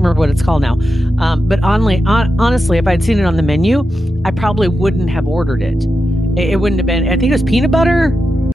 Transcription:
0.00 3.90 A1 medium
0.00 3.90 E2 medium
3.89 8.52 A1 medium
3.89 8.52 E2 medium
3.89 8.52 C4 medium
3.89 8.52 A4 medium
4.95 8.52 A4 medium
6.13 8.52 E5 medium

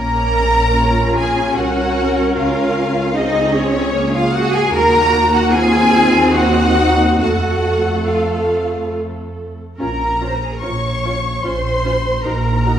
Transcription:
0.00 1.52 A#1 medium
0.00 0.71 A#3 medium
0.00 0.71 C#4 medium
0.00 1.12 A#4 medium
0.00 1.12 A#5 loud
0.75 3.11 C#4 medium
0.75 1.56 F4 medium
1.16 1.56 G#4 loud
1.16 1.56 G#5 medium
1.16 1.57 G#5 medium
1.56 2.36 C2 medium
1.56 2.36 F#4 loud
1.56 3.15 A#4 medium
1.56 2.36 F#5 medium
2.35 4.69 C#2 medium
2.35 3.14 F4 medium
2.35 3.13 F5 medium
2.35 3.14 F5 medium
3.16 3.92 C4 medium
3.16 3.55 D#4 loud
3.16 3.92 G#4 medium
3.16 3.55 D#5 medium
3.55 4.14 C#4 loud
3.55 4.13 C#5 loud
3.55 4.15 C#5 medium
3.94 4.72 A#3 medium
3.94 4.72 G#4 medium
4.14 4.34 F4 loud
4.14 4.34 F5 loud
4.34 4.53 F#4 loud
4.34 4.53 F#5 loud
4.34 4.54 F#5 loud
4.55 4.74 G#4 loud
4.55 4.74 G#5 medium
4.55 4.75 G#5 medium
4.74 7.16 D#2 medium
4.74 5.51 A#3 medium
4.74 5.53 F#4 medium
4.74 5.32 A#4 loud
4.74 5.32 A#5 loud
4.74 5.34 A#5 loud
5.34 5.53 F#4 loud
5.34 5.53 F#5 loud
5.34 5.54 F#5 medium
5.53 7.20 C4 medium
5.53 6.35 F4 medium
5.53 6.35 G#4 loud
5.53 6.35 G#5 loud
6.35 7.20 D#4 medium
6.35 7.19 F#4 loud
6.35 7.20 F#5 loud
6.35 7.19 F#5 loud
7.20 9.58 F2 medium
7.20 9.58 A3 medium
7.20 8.06 F#4 medium
7.20 9.58 A4 medium
7.20 8.06 F#5 medium
7.20 8.07 F#5 medium
8.08 8.93 F4 medium
8.08 8.93 F5 medium
8.08 8.94 F5 medium
9.78 10.52 A#1 medium
9.78 9.87 C#4 medium
9.78 9.87 F4 medium
9.78 10.22 A#4 medium
9.78 10.58 A#5 medium
10.21 10.29 C#4 medium
10.21 10.29 F4 medium
10.25 10.34 C5 medium
10.35 10.44 A#4 medium
10.43 10.52 G#4 medium
10.53 10.62 A#4 medium
10.62 11.35 A#1 medium
10.62 10.71 C#4 soft
10.62 10.71 F4 soft
10.62 11.44 C#5 medium
10.62 11.44 C#6 medium
11.05 11.13 C#4 soft
11.05 11.13 F4 medium
11.43 12.15 A#1 medium
11.43 11.53 C#4 medium
11.43 11.53 F4 medium
11.43 12.24 C5 medium
11.43 12.24 C6 medium
11.43 12.23 C6 medium
11.85 11.93 C#4 medium
11.85 11.94 F4 medium
12.24 12.78 A#1 medium
12.24 12.33 D#4 medium
12.24 12.34 F#4 medium
12.24 12.78 A#4 medium
12.24 12.78 A#5 medium
12.65 12.73 D#4 medium
12.65 12.73 F#4 medium

